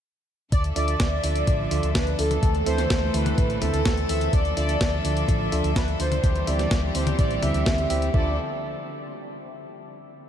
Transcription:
0.52 D2 D3 F3 A4 D5 E5, kick, closed hi-hat
0.64 closed hi-hat
0.76 D2 D3 D4 F4 A4 D5 E5, open hi-hat
0.88 closed hi-hat
1.00 D2, kick, snare, closed hi-hat
1.24 D2 D3 D4 F4 A4 D5 E5, open hi-hat
1.36 closed hi-hat
1.47 A1, kick, closed hi-hat
1.71 D2 D3 D4 F4 A4 E5, open hi-hat
1.83 D2, closed hi-hat
1.95 D2 B4, kick, snare, closed hi-hat
2.07 closed hi-hat
2.19 D2 D4 F4 A4 E5, open hi-hat
2.31 closed hi-hat, high tom
2.43 D2 E3 A3 C4, kick, closed hi-hat
2.55 closed hi-hat
2.66 D2 D3 C4 E4 A4 C5 E5, open hi-hat
2.78 snare, closed hi-hat
2.90 D2, kick, snare, closed hi-hat
3.14 D2 D3 C4 E4 A4 B4 E5, open hi-hat
3.26 closed hi-hat, high tom
3.38 A1, kick, closed hi-hat
3.50 closed hi-hat
3.62 D2 D3 C4 E4 A4 E5, open hi-hat, high tom
3.74 D2, closed hi-hat
3.86 D2, kick, snare, closed hi-hat
3.97 closed hi-hat
4.09 D2 C4 E4 A4 E5, open hi-hat
4.21 closed hi-hat
4.33 D2 D3 F3 D5 E5, kick, closed hi-hat
4.45 closed hi-hat
4.57 D2 D3 D4 F4 A4 D5 E5, open hi-hat
4.69 closed hi-hat
4.81 D2, kick, snare, closed hi-hat
5.04 D2 D3 D4 F4 A4 D5 E5, open hi-hat
5.17 closed hi-hat
5.28 A1, kick, closed hi-hat
5.52 D2 D3 D4 F4 A4 E5, open hi-hat
5.64 D2, closed hi-hat
5.76 D2 B4, kick, snare, closed hi-hat
5.88 closed hi-hat
6.00 D2 D4 F4 A4 C5 E5, open hi-hat
6.12 closed hi-hat, high tom
6.23 D2 E3 G3 C4 G4, kick, closed hi-hat
6.36 closed hi-hat
6.47 D2 D3 C4 E4 G4 D5 E5, open hi-hat
6.59 snare, closed hi-hat
6.71 D2, kick, snare, closed hi-hat
6.95 D2 D3 C4 E4 G4 C5 E5, open hi-hat
7.07 closed hi-hat, high tom
7.19 A1 D5, kick, closed hi-hat
7.31 closed hi-hat
7.42 D2 D3 C4 E4 G4 E5, open hi-hat, high tom
7.54 D2, closed hi-hat
7.66 D2, kick, snare, closed hi-hat
7.78 closed hi-hat
7.90 D2 C4 E4 G4 E5, open hi-hat
8.02 closed hi-hat
8.14 D2 D3 F3 D4 E4 F4 A4 D5 E5, kick

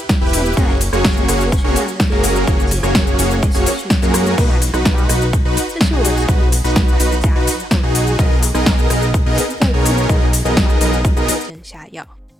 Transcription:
0.09 kick, snare, ride, shaker
0.21 E1 E4 G4 B4
0.33 open hi-hat, ride, shaker
0.46 shaker
0.57 F#1 A#3 C#4 F#4 G#4 C#5, kick, ride, shaker
0.81 open hi-hat, ride, shaker
0.93 F#1 A#3 C#4 F#4 G#4 C#5, cross-stick, shaker
1.04 kick, snare, ride, shaker
1.17 shaker
1.28 F#1 A#3 C#4 F#4 G#4 C#5, cross-stick, open hi-hat, ride, shaker
1.41 shaker
1.52 kick, ride, shaker
1.64 F#1 A#3 C#4 F#4 G#4 C#5
1.76 open hi-hat, ride, shaker
1.88 shaker
2.00 kick, snare, ride, shaker
2.12 F#1 A#3 C#4 F#4 G#4 A#4
2.24 open hi-hat, ride, shaker
2.36 shaker
2.47 F#1 A#3 C#4 F#4 G#4 C#5, kick, ride, shaker
2.60 shaker
2.71 open hi-hat, ride, shaker
2.83 F#1 A#3 C#4 F#4 G#4 C#5, cross-stick, shaker
2.95 kick, snare, ride, shaker
3.07 shaker
3.19 F#1 A#3 C#4 F#4 G#4 C#5, open hi-hat, ride, shaker
3.31 shaker
3.43 kick, ride, shaker
3.55 F#1 A#3 C#4 F#4 G#4 C#5, open hi-hat, shaker
3.66 open hi-hat, ride, shaker
3.79 shaker
3.90 kick, snare, ride, shaker
4.02 F#2 A#3 C#4 F#4 G#4 A#4, shaker
4.14 cross-stick, open hi-hat, ride, shaker
4.26 shaker
4.38 B1 D#4 F#4, kick, crash, ride, shaker
4.62 open hi-hat, ride, shaker
4.74 B1 D#4 F#4 B4, cross-stick, shaker
4.85 kick, snare, ride, shaker
4.98 shaker
5.09 B1 D#4 F#4 B4, cross-stick, open hi-hat, ride, shaker
5.22 shaker
5.33 kick, ride, shaker
5.45 B1 D#4 F#4 B4
5.57 open hi-hat, ride, shaker
5.69 shaker
5.81 kick, snare, ride, shaker
5.93 B1 D#4 F#4 G#4
6.05 open hi-hat, ride, shaker
6.17 shaker
6.29 B1 D#4 F#4 B4, kick, ride, shaker
6.52 open hi-hat, ride, shaker
6.64 B1 D#4 F#4 B4, shaker
6.76 kick, snare, ride, shaker
6.88 shaker
7.00 B1 D#4 F#4 B4, open hi-hat, ride, shaker
7.12 shaker
7.24 kick, ride, shaker
7.36 B1 D#4 F#4 B4
7.47 open hi-hat, ride, shaker
7.60 shaker
7.71 kick, snare, ride, shaker
7.83 B1 D#4 F#4 G#4
7.95 open hi-hat, ride, shaker
8.07 shaker
8.19 B1 B3 D#4 G#4 A#4 D#5, kick, ride, shaker
8.43 open hi-hat, ride, shaker
8.55 B1 B3 D#4 G#4 A#4 D#5, cross-stick, shaker
8.66 kick, snare, ride, shaker
8.79 shaker
8.90 B1 B3 D#4 G#4 A#4 D#5, cross-stick, open hi-hat, ride, shaker
9.03 shaker
9.14 kick, ride, shaker
9.26 B1 B3 D#4 G#4 A#4 D#5
9.38 open hi-hat, ride, shaker
9.50 shaker
9.62 kick, snare, ride, shaker
9.74 B1 B3 D#4 G#4 A#4 C#5
9.86 open hi-hat, ride, shaker
9.98 shaker
10.09 B1 B3 D#4 G#4 A#4 D#5, kick, ride, shaker
10.33 open hi-hat, ride, shaker
10.45 B1 B3 D#4 G#4 A#4 D#5, shaker
10.57 kick, snare, ride, shaker
10.69 shaker
10.81 B1 B3 D#4 G#4 A#4 D#5, open hi-hat, ride, shaker
10.93 shaker
11.05 kick, ride, shaker
11.16 B1 B3 D#4 G#4 A#4 D#5, shaker
11.28 open hi-hat, ride, shaker
11.41 shaker

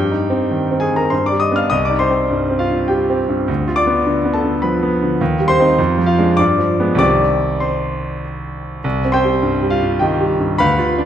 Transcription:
Already playing: G2 G4 G5
0.11 D#4
0.30 C4
0.51 D#3
0.71 C4
0.80 G#4 G#5
0.91 D#3
0.96 A#4 A#5
1.10 G2 C5 C6
1.26 D5 D6
1.32 G3
1.40 D#5 D#6
1.51 B3 D4
1.56 F5 F6
1.70 C2 D#5 D#6
1.85 D5 D6
1.90 D#4
1.99 C5 C6
2.10 C4
2.30 G2
2.50 C4
2.59 F4 F5
2.70 G2
2.88 G3 G4 G5
3.10 C4
3.29 G2
3.48 D2
3.68 F4
3.76 D5 D6
3.87 B3
4.07 D3
4.25 B3
4.33 A4 A5
4.44 D3
4.62 F3 B4 B5
4.83 B3
5.02 D3
5.21 D#2
5.40 G3
5.48 C5 C6
5.60 C4 D#4
5.79 F2
5.98 F3
6.06 F4 F5
6.18 G#3 D4
6.37 G2 D5 D6
6.58 F3
6.80 G#3 B3
6.95 C2 D#3 G3 C4 D6
7.00 D5
7.60 C5 C6
8.84 C2
9.05 C4
9.12 C5 G5 C6
9.24 G3
9.43 G2
9.62 G3
9.70 F4 F5
9.82 G2
9.99 D#3 G4 D#5 G5
10.20 G3
10.40 G2
10.58 D2 B4 F5 B5
10.78 F4
10.98 D4

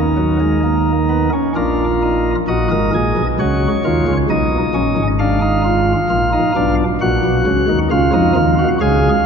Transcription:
Already playing: D#2 D#3 D#4 A#4
0.17 F#3
0.40 G#3
0.64 A#3
1.09 B3
1.33 C#4
1.56 A#1 A#2 D4 F4 A#4
2.02 D#4
2.48 A#1 A#2 F#4 D#5
2.71 G#1 G#2 A#4
2.94 A#1 A#2 G#4
3.17 B1 B2
3.39 C#2 C#3 F#4 C#5
3.85 D#2 D#3 F4
4.08 C#2 C#3
4.30 B1 B2 D#4 D#5
4.74 A#1 A#2 C#4
4.98 G#1 G#2
5.19 D4 F5
5.41 D#4
5.64 F4
6.10 A#1 A#2 F4
6.33 D#4
6.56 B1 B2 D4
7.01 A#1 A#2 F#4 F#5
7.24 B1 B2
7.46 C#2 C#3
7.68 D#2 D#3
7.91 C#2 C#3 F4 F5
8.13 F2 F3 D#4
8.35 D#2 D#3 F4
8.59 F#4
8.81 C#2 C#3 G#4 F5

